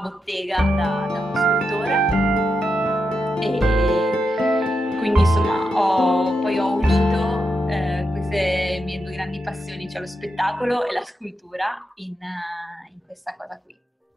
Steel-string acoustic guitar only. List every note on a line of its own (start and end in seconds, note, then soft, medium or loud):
0.58 2.09 D2 medium
0.58 2.10 G3 soft
0.84 1.61 A4 medium
1.10 1.84 F4 medium
1.34 2.84 D3 medium
1.61 2.14 A4 medium
1.85 2.07 F4 medium
2.10 3.62 D2 medium
2.10 3.63 G3 medium
2.36 3.11 A4 medium
2.61 3.36 F4 medium
2.86 3.62 D3 medium
3.11 3.88 A4 medium
3.37 3.59 F4 medium
3.61 5.16 A2 medium
3.61 5.18 E4 medium
3.88 4.13 A4 medium
4.13 4.66 A4 medium
4.39 5.14 C4 medium
4.66 4.91 A4 medium
4.92 5.44 A4 medium
5.17 6.83 A2 medium
5.17 6.80 E4 medium
5.44 5.70 A4 medium
5.71 6.25 A4 medium
5.97 6.79 C4 medium
6.26 6.53 A4 medium
6.54 6.79 A4 medium
6.83 10.70 D2 medium
6.83 10.72 D3 medium
6.83 10.74 G3 medium
6.89 10.76 F4 medium
6.89 10.78 A4 soft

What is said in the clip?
bottega da, da uno scultore. E quindi insomma ho, poi ho unito eh, queste mie due grandi passioni, cioè lo spettacolo e la scultura, in, uh, in questa cosa qui.